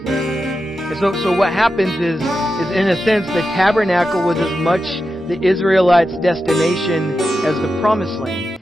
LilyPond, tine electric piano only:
<<
  \new Staff \with { instrumentName = "Tine electric piano" } { \time 6/8 \key ees \mixolydian \tempo 4. = 56 << { r2. | r2. | r2 <g' ees''>16 <bes' g''>16 f''16 <g' ees''>16~ | <g' ees''>16 r2 r8. | } \\ { <bes ees' ges' g' bes'>4 r8 <bes ees' g' bes'>4 r8 | <bes d' f' aes'>4 r8 <bes d' f' aes'>4 r8 | <bes ees' g' bes'>4 r8 <bes ees' ges' g' bes'>4 r8 | <aes c' ees' g' c''>4 r8 <bes des' fes' ges' a' bes'>4 r8 | } >> }
  \new Staff \with { instrumentName = "Tine electric piano" } { \clef bass \time 6/8 \key ees \mixolydian <ees, ees>2. | <bes,, bes,>2. | <ees, ees>2. | aes,4. ges,4. | }
>>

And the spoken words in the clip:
And so, so what happens is, is in a sense, the tabernacle was as much the Israelites' destination as the promised land.